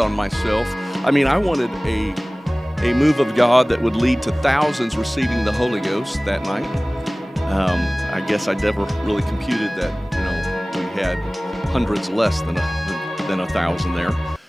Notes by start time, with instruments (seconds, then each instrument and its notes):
0.00 fingered electric bass G1, string section C#3 G#3 B3 E4, snare, closed hi-hat
0.31 fingered electric bass F#1, string section F#3 C#4 E4 A#4, muted trumpet G#4, kick, closed hi-hat
0.62 string section F#3 C#4 E4 A#4
0.93 snare, closed hi-hat
1.25 fingered electric bass G#1, muted trumpet A#4
1.41 string section F#3 C#4 E4 A#4
1.55 closed hi-hat
1.73 muted fingered electric bass stroke, snare
1.84 fingered electric bass F#1, kick
2.16 snare, closed hi-hat
2.45 fingered electric bass D#2, string section D#3 D#4 F#4 C#5, kick, closed hi-hat
2.76 string section D#3 D#4 F#4 C#5, muted trumpet G#4, kick, closed hi-hat
3.07 string section D#3 D#4 F#4 C#5, closed hi-hat
3.38 snare, closed hi-hat
3.68 fingered electric bass D#2, muted trumpet A#4
3.85 string section D#3 D#4 F#4 C#5
4.00 kick, closed hi-hat
4.18 muted fingered electric bass stroke
4.29 fingered electric bass D#2, kick
4.60 muted trumpet G#4, snare, closed hi-hat
4.92 fingered electric bass D2, string section D#3 D#4 F#4 C#5, snare, closed hi-hat
5.21 fingered electric bass C#2, string section C#3 G#3 B3 E4, muted trumpet G#5, kick, closed hi-hat
5.51 string section C#3 G#3 B3 E4, shaker
5.83 snare, closed hi-hat
6.13 fingered electric bass C#2, muted trumpet B5, shaker
6.31 string section C#3 G#3 B3 E4
6.45 closed hi-hat
6.63 muted fingered electric bass stroke, snare
6.74 fingered electric bass B1, kick, shaker
7.06 snare, closed hi-hat
7.35 fingered electric bass D2, string section C#3 G#3 B3 E4, kick, closed hi-hat, shaker
7.67 fingered electric bass C#2, string section C#3 G#3 B3 E4, muted trumpet G#5, kick, closed hi-hat
7.96 string section C#3 G#3 B3 E4, shaker
8.28 snare, closed hi-hat
8.58 fingered electric bass C#2, muted trumpet B5, shaker
8.77 string section C#3 G#3 B3 E4
8.89 kick, closed hi-hat
9.08 muted fingered electric bass stroke
9.19 fingered electric bass B1, kick, shaker
9.51 muted trumpet G#5, snare, closed hi-hat
9.79 fingered electric bass G1, string section C#3 G#3 B3 E4, snare, closed hi-hat, shaker
10.11 fingered electric bass F#1, string section F#3 C#4 E4 A#4, muted trumpet G#5, kick, closed hi-hat
10.41 string section F#3 C#4 E4 A#4, shaker
10.73 snare, closed hi-hat
11.04 fingered electric bass G#1, muted trumpet A#5, shaker
11.21 string section F#3 C#4 E4 A#4
11.34 closed hi-hat
11.53 muted fingered electric bass stroke, snare
11.64 fingered electric bass F#1, kick, shaker
11.96 snare, closed hi-hat
12.24 fingered electric bass D#2, string section D#3 D#4 F#4 C#5, kick, closed hi-hat, shaker
12.55 string section D#3 D#4 F#4 C#5, muted trumpet G#5, kick, closed hi-hat
12.86 string section D#3 D#4 F#4 C#5, closed hi-hat, shaker
13.18 snare, closed hi-hat
13.47 fingered electric bass D#2, muted trumpet A#5, shaker
13.64 string section D#3 D#4 F#4 C#5
13.79 kick, closed hi-hat
13.98 muted fingered electric bass stroke
14.09 fingered electric bass D#2, kick, shaker